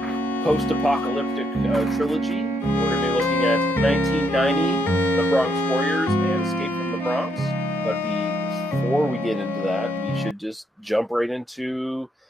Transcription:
cello
Already playing: C#2 A#3 C#4 F#4
0.49 C#2 A#3 C#4
1.02 A#3 C#4
1.54 C#2 A#3 C#4
2.09 A#3 C#4
2.64 C#2 F3 C#4 G#4
3.19 F3 C#4 C5
3.76 C#2 F3 C#4 A#4
4.32 F3 C#4 G#4
4.86 F#2 F3 C#4 A#4
5.44 F3 C#4 G#4
6.06 G#2 F3 C4 F#4
6.38 F4
6.72 F3 C4
7.03 D#4
7.36 C#3 F3 G#3 D#4
8.04 F3 G#3
8.71 C#3 F3 G#3 C#4
9.40 F3 G#3
10.08 C#3 F3 G#3

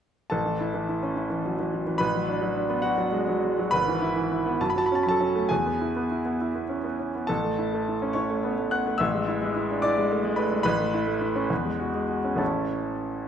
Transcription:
grand piano
0.30 A1 A4 A5
0.46 E3
0.60 E4
0.74 E3
0.89 E4
1.03 C#4
1.16 E4
1.30 E3
1.45 F#3
1.59 E3
1.74 F#3
1.87 E3
1.98 A1 B4 B5
2.15 F#3
2.28 D4
2.42 F#3
2.56 D4
2.70 B3
2.82 D4 F#4 F#5
2.98 F#3
3.12 G#3
3.28 F#3
3.44 G#3
3.59 F#3
3.71 G#1 B4 B5
3.88 E3
4.02 E4
4.16 E3
4.32 E4
4.46 B3
4.61 F#2 A5
4.70 B5
4.76 F#3 A5
4.86 B5
4.92 C#4 A5
5.03 F#3 B5
5.09 A4 A5
5.21 C#4
5.35 A3
5.49 E2 G#4 G#5
5.66 B3
5.81 E4
5.96 B3
6.11 E4
6.25 B3
6.41 E4
6.55 B3
6.69 C#4
6.84 B3
6.99 C#4
7.15 B3
7.27 A1 A4 A5
7.44 A3
7.59 E4
7.73 A3
7.88 E4
8.02 C#4
8.13 E4 C#5 C#6
8.30 A3
8.44 B3
8.58 A3
8.71 B3 F#5 F#6
8.87 A3
8.98 A1 E5 E6
9.14 G#3
9.28 E4
9.42 G#3
9.56 E4
9.70 D4
9.82 E4 D5 D6
9.98 G#3
10.12 A3
10.24 G#3
10.36 A3 B4 B5
10.52 G#3
10.63 A1 B4 B5
10.80 A3
10.94 E4
11.07 A3
11.21 E4
11.36 C#4
11.50 E2
11.65 G#3
11.80 F#4
11.95 G#3
12.09 F#4
12.25 C#4
12.36 A1 A3 C#4 E4 A4 A5

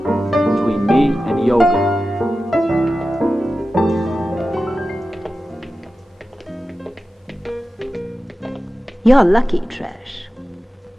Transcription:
upright piano
0.05 G2 A#3 A#4
0.33 D4 D5
0.45 G3 A3 A#3 F4
0.89 A1 G4 G5
1.29 A3 C4 G4
1.60 F4 F5
1.74 G2 G3
2.20 A3 A#3 F4 G4
2.53 E4 E5
2.69 C2 E3
3.20 A#3 C4 D4 E4
3.74 F2 E3 A3 G4 A5
4.32 C5
4.39 E5
4.47 G5
4.57 C6
4.67 E6
4.77 G6
4.89 C7

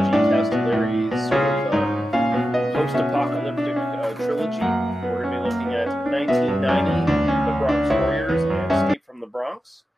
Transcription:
grand piano
Already playing: C#4
0.13 A2 D4 D5
0.33 E4
0.52 B2
0.72 A2
1.11 B2
1.31 C#3 F4 C#5
1.72 G#2 D#4
2.13 A#2 C#4 F5
2.34 B2
2.54 B3 D#5
2.75 C#3
2.94 B2 C#4 E5
3.15 D4
3.36 E4
3.57 D4
3.76 C#4
4.19 B3
4.39 A3
4.61 F#2 A#3 F#5
5.03 B3
5.24 C#4
5.45 A#3
5.66 B3
5.86 C#4
6.06 D4
6.28 B2 B3 E5
6.48 G2
6.68 F#2 C#4 D5
6.88 E2
7.07 D2 D4
7.28 C#4
7.69 D4
7.90 C#2 E4 C#5
8.29 E2 B3
8.50 F#2
8.70 G2 C#4 E5
8.90 D4

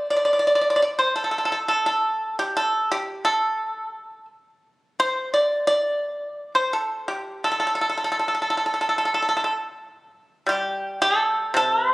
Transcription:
pipa
0.10 D5
0.17 D5
0.25 D5
0.33 D5
0.39 D5
0.47 D5
0.55 D5
0.61 D5
0.70 D5
0.76 D5
0.82 D5
0.99 C5
1.16 A4
1.24 A4
1.31 A4
1.38 A4
1.45 A4
1.52 A4
1.68 A4
1.86 A4
2.39 G4
2.57 A4
2.92 G4
3.25 A4
5.00 C5
5.34 D5
5.67 D5
6.55 C5
6.73 A4
7.08 G4
7.44 A4
7.52 A4
7.60 A4
7.67 A4
7.75 A4
7.81 A4
7.89 A4
7.98 A4
8.04 A4
8.12 A4
8.19 A4
8.28 A4
8.35 A4
8.42 A4
8.50 A4
8.57 A4
8.66 A4
8.74 A4
8.81 A4
8.89 A4
8.98 A4
9.05 A4
9.14 A4
9.22 A4
9.29 A4
9.37 A4
9.44 A4
10.46 G3 G4
11.02 A4
11.54 C3 A4
11.89 C5

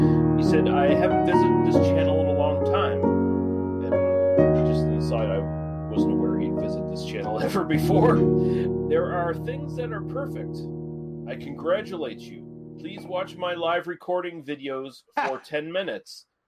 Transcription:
upright piano
Already playing: D#2 A#2 F#4 D#5
0.01 D#3
0.46 F#3
0.89 D#3 D#5
1.11 F#5
1.32 A#2 A#5
1.74 F#2 A#4 C#5
2.61 G#4
3.03 F#3 A#3 C#4 A#4
3.92 C#5
4.37 D#2 F#4 D#5
5.96 F#3 A#3 D#4
6.57 D#5
7.24 F#5
7.73 D#2
7.83 A#2
7.92 D#3 A#4
8.02 F#3
8.11 A#3
8.20 F#4

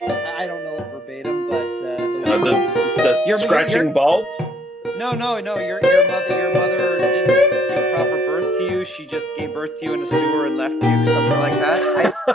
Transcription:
steel-string acoustic guitar
Already playing: A#4
0.07 G2 D5
0.78 G2
1.24 F4
1.51 G2 A#4
1.98 F4
2.25 G2 F4
2.52 G4
2.68 F4
2.75 A#4
2.96 D#3 D#5
3.41 A#4
3.68 D#3
4.11 A#4
4.39 D#3
4.85 A#4
5.12 D#3
5.56 D#5
5.81 D3 D5
6.09 C5
6.29 F#4 D5
6.53 D3 D5
6.79 C5
6.99 F#4 D5
7.25 D3 D5
7.52 C5
7.69 F#4
7.76 D5
7.96 D3 D5
8.42 A4
8.69 G2
9.12 A#4
9.39 G2
9.86 F4
10.11 C3 D#4 G4 A#4
10.81 A#2 G4
11.07 A#4
11.26 C3
11.31 D5
11.50 D3 D4 F#4
11.96 F#4

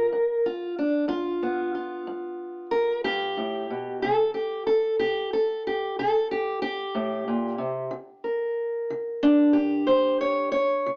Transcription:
steel-string acoustic guitar
Already playing: A#4
0.12 G2
0.46 F4
0.79 D4
1.08 G2 F4
1.43 B3
1.75 F4
2.07 G2
2.71 A#4
3.04 G2 G4
3.37 A2
3.70 B2
4.02 C3 A4
4.34 G4
4.67 A4
4.99 C3 G4
5.33 A4
5.67 G4
5.99 C3 A4
6.31 G4
6.62 G4
6.95 A2
7.28 A#2
7.58 C3
7.91 C#3
8.24 A#4
8.90 C#3
9.23 D4
9.53 G4
9.87 C#3 C5
10.21 C#5
10.52 C#5
10.86 C#3

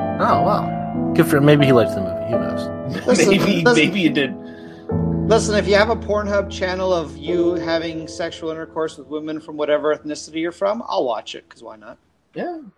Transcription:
upright piano
Already playing: A1 F3 A3 D4 D5 E5 G5
0.29 A1 F5
0.95 E3 B3
1.60 G#3 B3 E5
2.33 G#3 B3 D5
3.15 E3 B3
4.06 G#3 B3
4.89 A1 E2 A4
7.26 E4 A4 C5

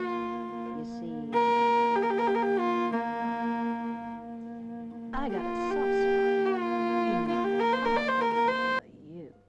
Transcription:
horsehead fiddle
Already playing: A#3 F#4
0.02 F4
0.55 A#3
1.34 A#4
1.95 G4
2.02 A#4
2.10 G4
2.18 A#4
2.27 G4
2.34 A#4
2.42 G4
2.59 F4
2.92 A#3
4.96 A#3
5.29 G4
5.37 F4
5.70 G4
6.45 F4
7.28 F4
7.44 G4
7.59 A#4
7.73 C5
7.85 A#4
7.96 D5
8.08 C5
8.21 A#4
8.33 A#4
8.48 C5

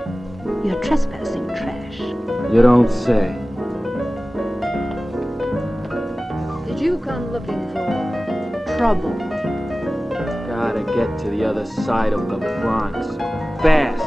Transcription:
grand piano
0.06 F#2
0.45 G#3 A#3 D#4 E4 F#4 G#4
0.71 B4
0.83 C#2 C#5
1.21 G#3 A#3 D#4 E4 F#4
1.26 C#5
1.49 E5
1.60 C#2
1.99 G#3 A#3 D#4 E4 F#4
2.03 G#4
2.28 B4
2.39 C#2
2.44 C#5
2.78 G#3 A#3 D#4 E4 F#4
2.83 C#5
3.05 E5
3.17 C#2
3.57 G#3 A#3 D#4 E4 F#4 G#4
3.85 B4
3.95 C#2 C5
3.99 C#5
4.34 G#3 A#3 D#4 E4 F#4
4.38 C#5
4.62 F5
4.74 C#2 F3
5.12 A#3 B3 C#4 D#4 F4
5.17 G#4
5.40 B4
5.52 G#1 G#2 C#5
5.91 A#3 B3 C#4 D#4 F4
5.96 C#5
6.18 F#5
6.30 D#2 D#3
6.69 F#3 C#4 D#4
7.09 A#1
7.48 F#3 C#4 D#4
7.76 F5
7.88 G#2 C4 F#5
8.13 D#5
8.27 F#3 G#3 A#3 C4 F4 F5
8.54 D5
8.66 D#2 D#3 D#5
8.92 F#4
9.05 F#3 G#3 A#3 C4 F4 A#4
9.31 D#5
9.44 C#2 F3 F5
9.70 D#5
9.81 F3 A#3 B3 C#4 D#4
9.86 C#5
10.11 C5
10.19 A#1
10.27 D5
10.50 F4
10.60 G#3 A#3 D4
10.66 G#4
10.88 B4
10.99 D#2
11.03 A#4
11.38 F#3 C#4 D#4
11.77 G#2 C4
12.16 F#3 G#3 A#3 C4 F4
12.41 G#4 B4 D#5
12.55 C#2
12.94 A#3 B3 C#4 D#4 F4 F#5
13.19 B4 F5 G#5
13.33 G#1
13.59 D#5 F5 B5
13.72 A#3 B3 C#4 D#4 F4
13.99 C#5 E5 A#5

